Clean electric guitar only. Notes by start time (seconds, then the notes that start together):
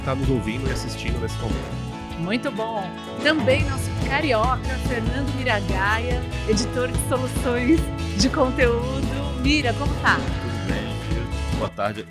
Already playing: C#4 F#4
0.03 A3
0.24 E3
0.45 C#4
0.66 A3
0.87 C#4
1.08 A3
1.29 F#4
1.51 C#4
1.71 A3
1.93 E3
2.14 C#4
2.34 A3
2.56 C#4
2.77 A3
2.98 F#4
3.18 C#4
3.39 A3
3.60 E3
3.81 A3
4.02 B3
4.12 C#4
4.22 F#4
4.43 A3
4.64 C#4
4.86 A3
5.07 B3
5.28 B3
5.49 B3
5.69 E4
5.90 G#4
6.12 B3
6.32 E4
6.53 B3
6.73 G#4
6.95 C#4
7.15 C#4
7.36 E4
7.57 A4
7.78 C#4
7.99 E4
8.20 C#4
8.40 A4
8.62 G#3
8.82 C#4
9.03 E4
9.24 G#4
9.45 C#4
9.66 E4
9.86 C#4
10.07 F#4
10.18 G#4
10.28 C#4
10.49 C#4
10.70 E4
10.90 A4
11.11 C#4
11.32 E4
11.53 C#4